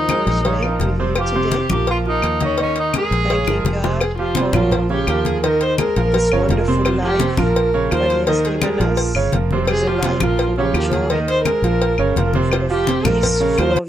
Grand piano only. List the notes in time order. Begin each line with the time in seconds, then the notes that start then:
0.10 G#3 G#4 A#4
0.45 C#3 C#4 C#5
0.63 F3 F4 A#4
0.99 C3 C4 C5
1.17 F3 F4 G4
1.35 C3 C4 C5
1.70 F3 F4 A#4
1.89 F3 F4 A#4
2.06 F3 F4 A#4
2.42 D#3 D#4 D#5
2.60 D#3 D#4 D#5
2.96 G#3 G#4 A#4
3.30 C#3 C#4 C#5
3.47 F3 F4 A#4
3.84 C3 C4 C5
4.19 F3 F4 G4
4.36 C3 C4 C5
4.54 F3 F4 A#4
4.90 C#3 C#4 C#5
5.08 F3 F4 A#4
5.43 D#3 D#4 D#5
5.79 G#3 G#4 A#4
5.97 F3 F4 A#4
6.32 C#3 C#4 C#5
6.50 F3 F4 A#4
6.68 C3 C4 C5
7.02 F3 F4 G4
7.20 C3 C4 C5
7.38 F3 F4 A#4
7.74 C#3 C#4 C#5
7.91 F3 F4 A#4
8.28 D#3 D#4 D#5
8.63 G#3 G#4 A#4
8.80 F3 F4 A#4
9.16 C#3 C#4 C#5
9.34 F3 F4 A#4
9.52 C3 C4 C5
9.88 F3 F4 G4
10.05 C3 C4 C5
10.22 F3 F4 A#4
10.58 C#3 C#4 C#5
10.75 F3 F4 A#4
11.11 D#3 D#4 D#5
11.47 G#3 G#4 A#4
11.64 F3 F4 A#4
11.99 C#3 C#4 C#5
12.17 F3 F4 A#4
12.35 C3 C4 C5
12.70 F3 F4 G4
12.88 C3 C4 C5
13.05 F3 F4 A#4
13.40 C#3 C#4 C#5
13.59 F3 F4 A#4